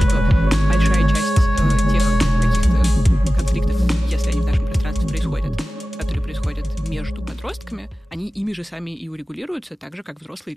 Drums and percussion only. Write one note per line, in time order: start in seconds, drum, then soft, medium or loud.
0.01 kick medium
0.01 closed hi-hat medium
0.10 closed hi-hat medium
0.31 kick loud
0.52 snare loud
0.52 closed hi-hat medium
0.73 closed hi-hat medium
0.86 closed hi-hat medium
0.94 closed hi-hat medium
1.15 open hi-hat loud
1.36 kick loud
1.36 closed hi-hat medium
1.57 closed hi-hat medium
1.70 closed hi-hat medium
1.79 closed hi-hat medium
2.00 open hi-hat medium
2.21 snare loud
2.21 closed hi-hat medium
2.42 closed hi-hat medium
2.55 closed hi-hat medium
2.63 closed hi-hat medium
2.84 open hi-hat loud
3.05 kick loud
3.05 closed hi-hat medium
3.26 closed hi-hat medium
3.39 closed hi-hat medium
3.48 closed hi-hat medium
3.90 snare loud
3.90 closed hi-hat medium
4.11 closed hi-hat medium
4.24 closed hi-hat medium
4.32 closed hi-hat medium
4.53 kick loud
4.74 kick loud
4.74 closed hi-hat medium
4.96 closed hi-hat medium
5.08 closed hi-hat medium
5.17 closed hi-hat medium
5.59 snare loud
5.59 closed hi-hat medium
5.80 closed hi-hat medium
5.93 closed hi-hat medium
6.01 closed hi-hat medium
6.14 kick loud
6.43 kick loud
6.43 closed hi-hat medium
6.65 closed hi-hat soft
6.77 closed hi-hat soft
6.86 closed hi-hat medium
7.28 snare loud
7.28 closed hi-hat medium
7.49 closed hi-hat medium
7.62 closed hi-hat medium
7.70 closed hi-hat medium
7.91 kick loud
8.12 kick loud
8.12 closed hi-hat medium
8.34 closed hi-hat soft
8.46 closed hi-hat soft
8.55 closed hi-hat medium
8.97 snare loud
8.97 closed hi-hat medium
9.18 closed hi-hat soft
9.31 closed hi-hat soft
9.39 closed hi-hat medium
9.52 kick loud